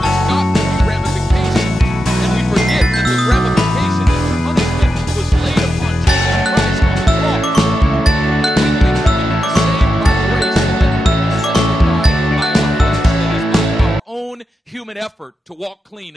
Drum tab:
CC |----------------|----------------|----------------|x---x---x---x---|
HH |o---o---o---o---|o---o---o---o---|o---o---o---o---|----------------|
SD |----o------oo---|----o--o----o---|----o--o---oo---|----o--o----o---|
BD |------o---o---o-|------o---o-----|o-----o---o-----|o-----o-o-----o-|

CC |x---x---x---x---|x---x---x---x---|x---x---x---x---|
HH |----------------|----------------|----------------|
SD |----o--o----o---|----o-------o---|----o--o----o---|
BD |o-----o-o-----o-|o-----o-o-----o-|o-----o-o-----o-|